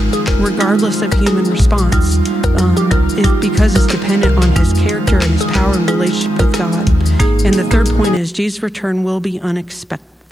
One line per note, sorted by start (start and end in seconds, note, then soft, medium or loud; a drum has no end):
0.00 8.17 D#3 medium
0.00 7.16 F3 medium
0.00 1.90 G#3 medium
0.00 1.90 C4 medium
0.00 7.16 F4 medium
0.13 0.23 G#4 medium
0.13 maracas medium
0.27 0.44 F1 medium
0.27 0.50 G#3 medium
0.27 0.50 D#4 medium
0.27 0.50 F4 medium
0.27 0.41 A#4 medium
0.27 kick loud
0.27 snare loud
0.27 clap medium
0.27 closed hi-hat medium
0.27 maracas soft
0.46 maracas medium
0.60 0.83 G#3 medium
0.60 0.83 D#4 medium
0.60 0.83 F4 loud
0.60 0.73 G#4 medium
0.60 closed hi-hat medium
0.60 maracas medium
0.79 maracas medium
0.93 closed hi-hat medium
0.93 maracas medium
1.12 1.31 G#3 medium
1.12 1.32 D#4 medium
1.12 1.32 F4 medium
1.12 1.22 A#4 medium
1.12 kick loud
1.12 maracas medium
1.26 1.75 G#4 medium
1.26 cross-stick loud
1.26 snare medium
1.26 closed hi-hat medium
1.26 maracas medium
1.45 maracas soft
1.59 1.88 A#1 medium
1.59 kick medium
1.59 closed hi-hat medium
1.78 maracas medium
1.92 2.21 D#2 loud
1.92 2.39 G3 medium
1.92 4.53 G3 medium
1.92 4.53 A#3 medium
1.92 2.39 D#4 medium
1.92 2.40 F4 loud
1.92 kick loud
1.92 closed hi-hat medium
1.92 maracas medium
2.11 maracas medium
2.25 closed hi-hat medium
2.44 2.73 F2 medium
2.44 2.63 G3 medium
2.44 2.63 D#4 medium
2.44 2.64 F4 medium
2.44 2.54 A#4 medium
2.44 kick medium
2.44 maracas medium
2.58 cross-stick medium
2.58 closed hi-hat medium
2.58 maracas medium
2.77 2.87 G4 medium
2.77 maracas medium
2.91 3.07 C#2 medium
2.91 3.13 G3 medium
2.91 3.14 D#4 medium
2.91 3.14 F4 medium
2.91 3.04 A#4 medium
2.91 kick loud
2.91 closed hi-hat medium
2.91 high timbale medium
2.91 maracas soft
3.09 maracas medium
3.24 3.46 G3 medium
3.24 3.47 D#4 medium
3.24 3.47 F4 loud
3.24 3.37 G4 medium
3.24 kick medium
3.24 closed hi-hat medium
3.24 maracas medium
3.43 maracas medium
3.57 kick loud
3.57 closed hi-hat medium
3.57 maracas medium
3.75 3.95 G3 medium
3.75 3.95 D#4 medium
3.75 3.95 F4 medium
3.75 3.86 A#4 medium
3.75 kick loud
3.75 maracas medium
3.90 4.03 C5 medium
3.90 cross-stick loud
3.90 snare loud
3.90 clap loud
3.90 closed hi-hat medium
3.90 maracas medium
4.09 maracas soft
4.23 4.52 C2 loud
4.23 4.36 A#4 medium
4.23 closed hi-hat medium
4.42 snare medium
4.42 maracas medium
4.56 4.85 F2 loud
4.56 5.03 G#3 loud
4.56 8.17 G#3 medium
4.56 7.17 C4 medium
4.56 5.03 D#4 medium
4.56 5.03 F4 loud
4.56 kick loud
4.56 closed hi-hat medium
4.56 maracas medium
4.75 maracas medium
4.89 closed hi-hat medium
5.07 5.36 D#2 medium
5.07 5.27 G#3 medium
5.07 5.27 D#4 medium
5.07 5.27 F4 medium
5.07 5.18 A#4 medium
5.07 kick medium
5.07 maracas medium
5.22 cross-stick medium
5.22 snare loud
5.22 clap medium
5.22 closed hi-hat medium
5.22 maracas medium
5.41 5.51 G#4 medium
5.41 maracas medium
5.55 5.71 C2 loud
5.55 5.77 G#3 medium
5.55 5.77 D#4 medium
5.55 5.78 F4 medium
5.55 5.68 A#4 medium
5.55 kick loud
5.55 snare loud
5.55 clap medium
5.55 closed hi-hat medium
5.55 maracas soft
5.73 maracas medium
5.88 6.10 G#3 medium
5.88 6.10 D#4 medium
5.88 6.11 F4 loud
5.88 6.01 G#4 medium
5.88 closed hi-hat medium
5.88 maracas medium
6.07 maracas medium
6.21 closed hi-hat medium
6.21 maracas medium
6.39 6.59 G#3 medium
6.39 6.59 D#4 medium
6.39 6.59 F4 medium
6.39 6.49 A#4 medium
6.39 kick loud
6.39 maracas medium
6.54 7.02 G#4 medium
6.54 cross-stick loud
6.54 snare medium
6.54 closed hi-hat medium
6.54 maracas medium
6.73 maracas soft
6.87 7.16 D#2 loud
6.87 kick loud
6.87 closed hi-hat medium
7.06 maracas medium
7.20 7.49 G#1 loud
7.20 8.17 A#2 medium
7.20 7.67 A#3 loud
7.20 8.17 D#4 medium
7.20 7.67 D#4 medium
7.20 8.17 G#4 medium
7.20 7.67 G#4 loud
7.20 kick loud
7.20 closed hi-hat medium
7.20 maracas medium
7.39 maracas medium
7.53 closed hi-hat medium
7.53 maracas medium
7.71 8.00 A#1 medium
7.71 7.91 A#3 medium
7.71 7.91 D#4 medium
7.71 7.91 G#4 medium
7.71 7.81 A#4 medium
7.71 kick medium
7.71 maracas medium
7.86 closed hi-hat medium
7.86 maracas medium
8.04 8.14 G#4 medium
8.04 maracas medium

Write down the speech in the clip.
regardless of human response, um, because it's dependent on his character and his power and relationship with God. And the third point is Jesus' return will be unexpected.